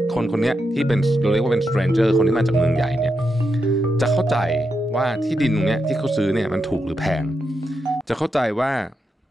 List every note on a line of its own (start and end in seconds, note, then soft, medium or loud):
0.00 0.77 F3 medium
0.00 0.29 A#4 medium
0.16 0.50 D4 medium
0.37 0.72 A#4 medium
0.59 0.81 A#3 medium
0.80 1.64 C#3 loud
1.02 1.37 A#4 medium
1.24 1.46 C5 medium
1.46 1.68 A#4 medium
1.67 2.30 C3 loud
1.89 2.09 E4 medium
2.10 2.30 E4 medium
2.10 2.30 A4 loud
2.32 3.16 B2 loud
2.54 2.89 D#5 medium
2.76 2.97 F5 medium
2.98 3.19 D#5 medium
3.19 3.82 A#2 loud
3.40 3.62 D4 medium
3.63 3.82 D4 medium
3.63 3.82 G4 loud
3.84 5.34 A#2 loud
4.05 4.40 D#5 medium
4.27 4.49 F5 medium
4.49 4.84 D#5 medium
4.71 5.07 G#4 medium
4.94 5.29 D#5 medium
5.16 5.38 D#4 medium
5.38 6.93 D#3 medium
5.61 5.98 C#5 medium
5.84 6.07 D#5 medium
6.06 6.43 C#5 medium
6.29 6.66 F#4 medium
6.52 6.88 C#5 medium
6.75 6.97 C#4 medium
6.97 8.01 D#3 medium
7.20 7.54 C#4 medium
7.41 7.63 C4 medium
7.63 7.98 C#4 medium
7.85 8.01 F#5 medium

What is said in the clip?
คนคนนี้ที่เป็นเราเรียกว่าเป็น stranger คนที่มาจากเมืองใหญ่เนี่ย จะเข้าใจว่าที่ดินตรงเนี้ยที่เขาซื้อเนี่ยมันถูกหรือแพงจะเข้าใจว่า